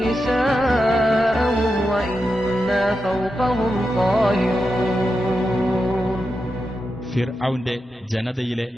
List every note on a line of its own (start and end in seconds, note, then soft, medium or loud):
0.00 0.10 B1 medium
0.00 0.60 B2 medium
0.00 0.11 B2 loud
0.00 0.52 B3 medium
0.00 0.10 D4 medium
0.00 0.46 D4 loud
0.00 0.57 F#4 medium
0.00 0.67 B4 medium
0.00 0.10 B4 medium
0.00 0.44 D5 loud
0.00 0.46 D5 loud
0.00 0.11 F#5 medium
0.04 0.46 D5 loud
0.24 0.32 B1 medium
0.24 0.32 B2 loud
0.24 0.33 D4 medium
0.24 0.33 B4 medium
0.24 0.32 F#5 medium
0.45 0.53 B1 loud
0.45 0.54 B2 loud
0.45 0.56 D4 medium
0.45 0.56 G4 loud
0.45 0.56 B4 medium
0.45 0.55 F#5 medium
0.45 0.53 G5 loud
0.45 0.70 G5 loud
0.45 0.71 G5 loud
0.49 1.92 D3 medium
0.54 1.84 D4 medium
0.59 1.89 F#4 medium
0.63 0.75 D2 loud
0.63 1.31 F#4 loud
0.63 1.98 A4 medium
0.63 1.31 F#5 loud
0.67 0.75 D3 loud
0.67 0.77 D4 medium
0.67 0.78 A4 loud
0.67 1.33 F#5 loud
0.67 0.77 F#5 loud
0.67 1.33 F#5 loud
0.89 0.97 D2 loud
0.89 0.97 D3 loud
0.89 1.00 D4 medium
0.89 0.99 A4 medium
0.89 0.98 F#5 medium
1.10 1.18 D2 loud
1.10 1.18 D3 loud
1.10 1.20 D4 medium
1.10 1.20 A4 medium
1.10 1.19 F#5 medium
1.31 1.40 D2 loud
1.31 1.41 D3 loud
1.31 1.43 D4 medium
1.31 1.98 A4 loud
1.31 1.42 A4 medium
1.31 1.41 F#5 medium
1.31 1.97 A5 loud
1.31 1.98 A5 loud
1.31 2.01 A5 loud
1.54 1.62 D2 medium
1.54 1.63 D3 medium
1.54 1.64 D4 medium
1.54 1.63 A4 medium
1.54 1.64 F#5 medium
1.76 1.85 D2 medium
1.76 1.84 D3 medium
1.76 1.85 D4 medium
1.76 1.85 A4 medium
1.76 1.85 F#5 medium
1.81 3.25 B2 medium
1.86 3.44 D4 medium
1.90 3.52 F#4 medium
1.95 2.07 B2 medium
1.95 2.06 D4 medium
1.95 3.58 B4 medium
1.95 2.06 B4 medium
1.95 2.06 F#5 medium
1.95 3.08 B5 loud
1.99 2.07 B1 medium
1.99 3.09 B4 loud
1.99 3.11 B5 loud
1.99 3.09 B5 medium
2.21 2.30 B1 medium
2.21 2.29 B2 medium
2.21 2.29 D4 medium
2.21 2.30 B4 medium
2.21 2.29 F#5 medium
2.43 2.51 B1 medium
2.43 2.52 B2 medium
2.43 2.51 D4 medium
2.43 2.51 B4 medium
2.43 2.53 F#5 medium
2.66 2.74 B1 medium
2.66 2.74 B2 medium
2.66 2.74 D4 medium
2.66 2.74 B4 medium
2.66 2.87 F#5 medium
2.86 2.96 B1 medium
2.86 2.97 B2 medium
2.86 2.94 D4 medium
2.86 2.94 B4 medium
2.86 3.10 G5 medium
3.09 3.18 B1 medium
3.09 3.20 B2 medium
3.09 3.17 D4 medium
3.09 3.17 B4 medium
3.09 3.17 F#5 medium
3.30 6.69 B1 medium
3.30 7.22 B2 medium
3.30 3.40 B2 medium
3.30 6.69 B2 medium
3.30 6.68 D4 medium
3.30 6.68 B4 medium
3.30 6.69 B4 loud
3.30 6.70 B4 loud
3.30 6.69 F#5 medium
3.30 6.69 B5 medium
3.39 3.47 B2 medium
3.39 7.21 B3 medium
3.46 3.55 B2 loud
3.46 7.28 D4 medium
3.53 3.62 B2 medium
3.53 7.35 F#4 medium
3.60 3.70 B2 loud
3.60 7.42 B4 medium
3.67 3.77 B2 loud
3.67 7.49 F#5 medium
3.77 3.85 B2 loud
3.85 3.92 B2 loud
3.92 3.99 B2 loud
3.99 4.07 B2 loud
4.07 4.14 B2 loud
4.14 4.22 B2 loud
4.22 4.29 B2 loud
4.29 4.36 B2 loud
4.36 4.44 B2 loud
4.44 4.52 B2 loud
4.52 4.60 B2 loud
4.60 4.67 B2 medium
4.67 4.75 B2 loud
4.75 4.83 B2 medium
4.83 4.90 B2 loud
4.91 4.99 B2 medium
4.99 5.06 B2 loud
5.07 5.15 B2 medium
5.15 5.22 B2 loud
5.22 5.29 B2 loud
5.29 5.37 B2 loud
5.37 5.45 B2 loud
5.45 5.53 B2 loud
5.53 5.60 B2 medium
5.60 5.68 B2 loud
5.68 5.74 B2 loud
5.74 5.81 B2 loud
5.81 5.89 B2 loud
5.89 5.97 B2 loud
5.97 6.05 B2 medium
6.05 6.13 B2 loud
6.13 6.20 B2 loud
6.20 6.28 B2 loud
6.28 6.36 B2 medium
6.36 6.43 B2 loud
6.43 6.51 B2 medium
6.51 6.59 B2 medium
6.59 6.66 B2 medium
6.66 6.74 B2 loud
6.74 6.81 B2 medium
6.81 6.89 B2 loud
6.89 6.96 B2 loud
6.97 7.05 B2 loud
7.05 7.12 B2 medium
7.12 7.20 B2 loud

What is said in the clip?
نساءهم وإنا فوقهم قاهرون ഫിർഔന്റെ ജനതയിലെ